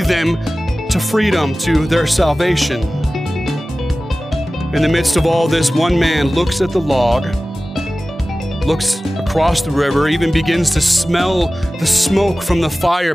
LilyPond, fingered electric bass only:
\new Staff \with { instrumentName = "Fingered electric bass" } { \clef bass \time 5/4 \key a \dorian \tempo 4 = 140 a,,16 r16 a,,8 e,8 a,,16 r16 a,8 r16 e,16 fis,8 r16 a,,16 r16 a,,8. | d,8 r16 d,8 r8 d8 d16 fis,16 c,16 d16 r16 c,16 c,8 r8. | d,16 r16 d,8 a,,8 d,16 r16 d8 r16 a,,16 c8 r16 d,16 r16 d,8. | g,,4 g,,8 g,8 r8 g,,16 r16 e,,16 g,,8 r16 e,,8 g,,16 d,16 |
g,,8 r8 g,8 g,,4 d,16 r16 g,,16 r16 g,,16 r16 g,,16 r16 g,,8 | f,,4 f,,8 f,8 r8 f,,16 r16 e,,16 f,,8 r16 e,,8 f,,16 c,16 | }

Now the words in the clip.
them to freedom, to their salvation. In the midst of all this, one man looks at the log looks across the river, even begins to smell the smoke from the fire